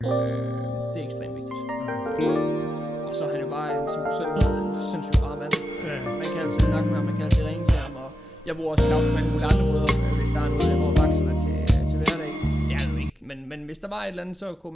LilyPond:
<<
  \new Staff \with { instrumentName = "FM electric piano" } { \time 6/8 \key bes \major \tempo 4. = 55 << { r2 c'''16 <d'' bes''>16 <bes' g''>16 <a' f''>16~ | <a' f''>16 r4. r16 <a' f''>16 <g' ees''>16 <a' f''>16 <bes' g''>16~ | <bes' g''>16 r2 <f' d''>16 c''16 <d' bes'>16~ | <d' bes'>16 r2 r8. |
<bes bes'>4 <g g'>4. <g f'>8 | <ees ees'>4 r2 | } \\ { <bes, bes c' g' d''>2. | <ees bes f' g' cis'' d''>2. | <g d' f' a' bes'>2. | <a, f g d' ees' c''>4. r4. |
<g c' d'>4. r4. | <g d' f'>4. r4. | } >> }
  \new Staff \with { instrumentName = "Fingered electric bass" } { \clef bass \time 6/8 \key bes \major r2. | r2. | r2. | r2. |
bes,,4 c,8 bes,,4 e,8 | ees,4 d,8 r8 d,4 | }
  \new DrumStaff \with { instrumentName = "Drums" } \drummode { \time 6/8 r4. r4. | r4. r4. | <hh bd>4 <hh bd>8 <hh ss>4 hh8 | <hh bd>4 <hh bd>8 <cymc bd>4. |
<cymc bd>4 <hh bd>8 <hh ss>4 hh8 | <hh bd>4 <hh bd>8 <hh ss>4 hh8 | }
>>